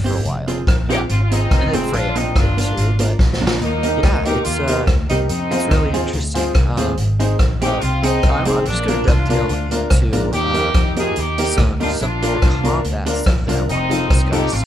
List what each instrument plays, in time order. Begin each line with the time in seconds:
Already playing: fingered electric bass G1
0.04 hollow-body jazz guitar C4 E4 G4 C5, open hi-hat
0.25 fingered electric bass F1, closed hi-hat
0.47 hollow-body jazz guitar C4 F4 G#4 C5, closed hi-hat
0.67 fingered electric bass A#1, muted hollow-body jazz guitar stroke, kick, cross-stick, closed hi-hat
0.89 hollow-body jazz guitar C4 F4 G#4 C5, horn section D#4 G4, closed hi-hat
1.09 fingered electric bass G#1, horn section C4 F4, closed hi-hat
1.21 horn section F4
1.31 horn section C4 D#4, hollow-body jazz guitar C4 F4 G#4 C5, closed hi-hat
1.51 fingered electric bass F1, kick, cross-stick, closed hi-hat
1.73 fingered electric bass F1, horn section G#3 C4, hollow-body jazz guitar C4 F4 G#4 C5, closed hi-hat
1.93 fingered electric bass A#1, horn section D4 F4, closed hi-hat
2.15 hollow-body jazz guitar A#3 D4 F4 A#4, horn section C4 D#4, closed hi-hat
2.36 fingered electric bass G1, horn section D4 F4, kick, cross-stick, closed hi-hat
2.57 hollow-body jazz guitar A#3 D4 F4 A#4, horn section D4 F4, closed hi-hat
2.77 fingered electric bass G#1, closed hi-hat
2.99 hollow-body jazz guitar A#3 D4 F4 A#4, closed hi-hat
3.19 fingered electric bass A#1, kick, snare
3.33 snare
3.41 fingered electric bass A#1, hollow-body jazz guitar A#3 D4 F4 A#4
3.47 snare
3.61 fingered electric bass D#2, horn section A#3 D#4, closed hi-hat
3.83 hollow-body jazz guitar A#3 D#4 G4 A#4, upright piano D#4 G4 A#4, closed hi-hat
4.03 fingered electric bass D2, muted hollow-body jazz guitar stroke, kick, cross-stick, closed hi-hat
4.24 hollow-body jazz guitar A#3 D#4 G4 A#4, upright piano D#4 G4 A#4, horn section D#4 G4, closed hi-hat
4.43 fingered electric bass D#2, horn section A#3 F4, closed hi-hat
4.67 hollow-body jazz guitar A#3 D#4 G4 A#4, upright piano D#4 G4 A#4, closed hi-hat
4.87 fingered electric bass D2, kick, cross-stick, closed hi-hat
5.09 fingered electric bass C2, hollow-body jazz guitar A#3 D#4 G4 A#4, horn section C4 D#4, upright piano D#4 G4 A#4, closed hi-hat
5.28 fingered electric bass F2, horn section C4 D#4, closed hi-hat
5.51 hollow-body jazz guitar G#3 C4 F4 G#4, upright piano F4 G#4 C5, closed hi-hat
5.71 fingered electric bass D#2, kick, cross-stick, closed hi-hat
5.93 hollow-body jazz guitar G#3 C4 F4 G#4, upright piano F4 G#4 C5, closed hi-hat
6.13 fingered electric bass D2, closed hi-hat
6.34 hollow-body jazz guitar G#3 C4 F4 G#4, upright piano F4 G#4 C5, closed hi-hat
6.55 fingered electric bass C2, kick, cross-stick, closed hi-hat
6.76 fingered electric bass D#2, hollow-body jazz guitar G#3 C4 F4 G#4, upright piano F4 G#4 C5, closed hi-hat
6.97 fingered electric bass G#1, closed hi-hat
7.20 hollow-body jazz guitar G#3 C4 D#4 G#4, upright piano D#4 G#4 C5, closed hi-hat
7.39 fingered electric bass A#1, muted hollow-body jazz guitar stroke, kick, cross-stick, closed hi-hat
7.61 hollow-body jazz guitar G#3 C4 D#4 G#4, upright piano D#4 G#4 C5, horn section D#4 G4, closed hi-hat
7.81 fingered electric bass C2, horn section C4 F4, closed hi-hat
8.03 hollow-body jazz guitar G#3 C4 D#4 G#4, horn section C4 D#4, upright piano D#4 G#4 C5, closed hi-hat
8.23 fingered electric bass C2, kick, cross-stick, closed hi-hat
8.45 fingered electric bass F1, horn section G#3 C4, hollow-body jazz guitar G#3 C4 D#4 G#4, upright piano D#4 G#4 C5, closed hi-hat
8.65 fingered electric bass A#1, horn section A#3 D4, closed hi-hat
8.88 hollow-body jazz guitar A#3 D4 F4 A#4, horn section A#3 D4, upright piano D4 F4 A#4, closed hi-hat
9.08 fingered electric bass C2, horn section D4 F4, muted hollow-body jazz guitar stroke, kick, cross-stick, closed hi-hat
9.29 hollow-body jazz guitar A#3 D4 F4 A#4, upright piano D4 F4 A#4, horn section D4 F4, closed hi-hat
9.49 fingered electric bass D2, closed hi-hat
9.71 hollow-body jazz guitar A#3 D4 F4 A#4, upright piano D4 F4 A#4, closed hi-hat
9.90 fingered electric bass C2, muted hollow-body jazz guitar stroke, kick, cross-stick, closed hi-hat
10.13 fingered electric bass A#1, hollow-body jazz guitar A#3 D4 F4 A#4, upright piano D4 F4 A#4, closed hi-hat
10.33 fingered electric bass D#2, horn section D#4 G4, closed hi-hat
10.54 hollow-body jazz guitar A#3 D#4 G4 A#4, upright piano D#4 G4 A#4, closed hi-hat
10.74 fingered electric bass F2, muted hollow-body jazz guitar stroke, kick, cross-stick, closed hi-hat
10.96 hollow-body jazz guitar A#3 D#4 G4 A#4, upright piano D#4 G4 A#4, horn section F4 G#4, closed hi-hat
11.16 fingered electric bass D#2, horn section D#4 G4, closed hi-hat
11.38 hollow-body jazz guitar A#3 D#4 G4 A#4, upright piano D#4 G4 A#4, closed hi-hat
11.58 fingered electric bass D2, kick, cross-stick, closed hi-hat
11.80 hollow-body jazz guitar A#3 D#4 G4 A#4, horn section D4 F4, upright piano D#4 G4 A#4, open hi-hat
12.00 fingered electric bass A#1, horn section D4 F4, closed hi-hat
12.22 hollow-body jazz guitar A#3 D4 F4 A#4, upright piano D4 F4 A#4, closed hi-hat
12.42 fingered electric bass C2, muted hollow-body jazz guitar stroke, kick, cross-stick, closed hi-hat
12.63 hollow-body jazz guitar A#3 D4 F4 A#4, upright piano D4 F4 A#4, closed hi-hat
12.84 fingered electric bass D2, closed hi-hat
13.06 hollow-body jazz guitar A#3 D4 F4 A#4, upright piano D4 F4 A#4, closed hi-hat
13.26 fingered electric bass A#1, kick, cross-stick, closed hi-hat
13.48 fingered electric bass C2, hollow-body jazz guitar A#3 D4 F4 A#4, upright piano D4 F4 A#4, closed hi-hat
13.69 fingered electric bass F1, horn section C4 D#4, closed hi-hat
13.89 hollow-body jazz guitar F3 C4 D#4 A4, upright piano D#4 F4 A4, closed hi-hat
14.10 fingered electric bass C2, muted hollow-body jazz guitar stroke, kick, cross-stick, closed hi-hat
14.31 hollow-body jazz guitar F3 C4 D#4 A4, upright piano D#4 F4 A4, horn section D#4 G4, closed hi-hat
14.52 fingered electric bass A1, horn section C4 F4, closed hi-hat